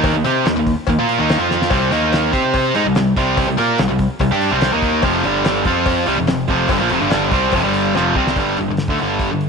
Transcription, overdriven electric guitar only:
0.00 0.13 D#3 medium
0.00 0.13 A#3 loud
0.00 0.15 D#4 medium
0.14 0.25 D#3 medium
0.14 0.24 A#3 medium
0.24 0.45 C4 medium
0.24 0.46 G4 medium
0.24 0.45 C5 loud
0.44 0.55 D#3 medium
0.44 0.56 A#3 medium
0.56 0.73 D#3 medium
0.56 0.73 A#3 medium
0.89 0.99 D#3 medium
0.89 0.98 A#3 medium
0.99 1.17 A#3 medium
0.99 1.18 F4 medium
0.99 1.19 A#4 medium
1.18 1.39 D#3 medium
1.18 1.39 A#3 medium
1.18 1.39 D#4 medium
1.39 1.70 F3 medium
1.39 1.71 C4 loud
1.39 1.71 F4 loud
1.71 1.91 C3 medium
1.71 1.92 G3 medium
1.71 1.92 C4 loud
1.91 2.33 D#3 medium
1.91 2.32 A#3 medium
1.91 2.32 D#4 medium
2.32 2.74 C4 medium
2.32 2.74 G4 medium
2.32 2.75 C5 medium
2.75 2.84 G#3 medium
2.75 2.85 D#4 medium
2.84 2.95 C3 medium
2.84 2.95 G3 medium
2.96 3.13 C3 medium
2.96 3.13 G3 medium
3.17 3.47 C3 loud
3.17 3.47 G3 loud
3.17 3.48 C4 medium
3.48 3.59 C3 medium
3.48 3.57 G3 medium
3.57 3.78 A#3 medium
3.57 3.78 F4 medium
3.57 3.79 A#4 loud
3.77 3.87 C3 medium
3.77 3.88 G3 medium
3.88 4.06 C3 medium
3.88 4.06 G3 medium
4.20 4.31 C3 medium
4.20 4.30 G3 medium
4.32 4.50 G3 medium
4.32 4.52 D4 medium
4.32 4.52 G4 medium
4.52 4.72 C3 medium
4.52 4.72 G3 medium
4.52 4.73 C4 medium
4.73 5.03 D#3 medium
4.73 5.04 A#3 medium
4.73 5.04 D#4 medium
5.04 5.24 F2 loud
5.04 5.25 C3 loud
5.04 5.25 F3 loud
5.26 5.66 G2 medium
5.26 5.66 D3 medium
5.26 5.67 G3 medium
5.67 6.07 F3 medium
5.67 6.08 C4 medium
5.67 6.08 F4 loud
6.08 6.17 C3 medium
6.08 6.18 G3 medium
6.18 6.26 F2 medium
6.18 6.27 C3 medium
6.28 6.45 F2 medium
6.28 6.45 C3 medium
6.50 6.70 F2 medium
6.50 6.70 C3 loud
6.50 6.70 F3 medium
6.70 6.80 G2 loud
6.70 6.80 D3 loud
6.81 6.91 A#2 medium
6.81 6.91 F3 loud
6.91 7.01 F2 medium
6.91 7.01 C3 medium
7.02 7.10 G2 medium
7.02 7.11 D3 medium
7.11 7.32 G2 medium
7.11 7.32 D3 medium
7.11 7.32 G3 loud
7.33 7.53 C3 medium
7.33 7.53 G3 medium
7.33 7.53 C4 medium
7.55 7.64 F2 medium
7.55 7.64 C3 loud
7.65 7.95 G2 medium
7.65 7.95 D3 medium
7.65 7.95 G3 loud
7.97 8.16 F2 medium
7.97 8.16 C3 medium
7.97 8.16 F3 loud
8.18 8.37 C3 medium
8.18 8.37 G3 medium
8.18 8.37 C4 medium
8.39 8.58 G2 medium
8.39 8.58 D3 medium
8.39 8.58 G3 loud
8.61 8.69 G2 medium
8.61 8.69 D3 medium
8.70 8.86 G2 medium
8.70 8.86 D3 medium
8.90 8.99 D3 medium
8.90 8.99 A3 medium
9.02 9.31 G2 medium
9.02 9.31 D3 medium
9.02 9.31 G3 medium
9.33 9.48 G2 medium
9.33 9.48 D3 medium

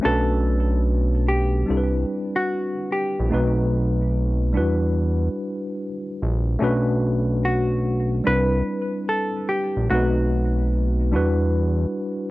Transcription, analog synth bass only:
0.05 1.65 B1 loud
1.70 2.05 C2 medium
3.20 3.32 A#1 loud
3.34 4.59 B1 loud
4.58 5.29 E2 loud
6.22 6.57 A#1 loud
6.62 8.22 B1 loud
8.27 8.63 C2 loud
9.77 9.89 A#1 medium
9.91 11.16 B1 loud
11.14 11.86 E2 loud

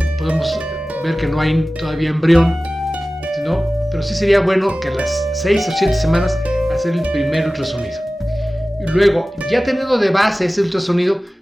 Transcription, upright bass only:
0.00 0.88 D2 medium
1.17 2.06 A1 medium
2.34 3.23 D2 loud
3.52 4.41 A1 medium
4.69 5.58 D2 medium
5.86 6.75 A1 medium
7.03 7.93 D2 medium
8.20 9.10 A1 medium
9.38 9.65 D2 medium

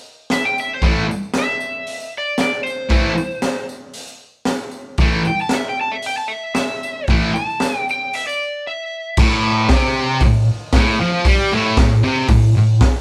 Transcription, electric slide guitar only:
0.33 0.45 E5 medium
0.45 0.57 G5 medium
0.60 0.71 E5 loud
0.74 0.85 C5 medium
1.39 2.13 E5 loud
2.18 2.40 D5 medium
2.41 2.63 D5 medium
2.63 3.66 C5 medium
5.27 5.40 G5 loud
5.42 5.53 A5 medium
5.53 5.66 E5 medium
5.69 5.80 G5 medium
5.81 5.93 A5 medium
5.92 6.04 E5 medium
6.06 6.17 G5 medium
6.18 6.30 A5 medium
6.28 6.54 E5 medium
6.55 7.07 E5 medium
7.34 7.85 A5 loud
7.91 8.15 G5 medium
8.15 8.27 E5 medium
8.27 8.65 D5 medium
8.67 9.17 E5 medium

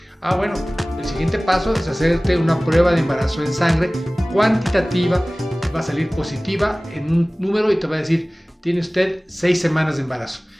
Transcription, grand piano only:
0.31 0.67 F4 medium
0.79 1.06 F4 medium
1.16 1.42 G4 loud
1.52 1.79 G4 medium
1.89 2.15 G4 medium
2.25 2.60 G4 loud
2.73 3.00 G4 loud
3.09 3.36 A4 loud
3.46 3.72 A4 medium
3.82 4.09 A4 medium
4.18 4.54 F4 loud
4.67 4.93 F4 medium
5.03 5.30 G4 loud
5.39 5.66 G4 medium
5.76 6.02 G4 medium
6.12 6.47 E4 loud
6.60 6.87 E4 loud
6.96 7.23 E4 loud
7.33 7.59 G4 loud
7.69 7.96 A4 loud

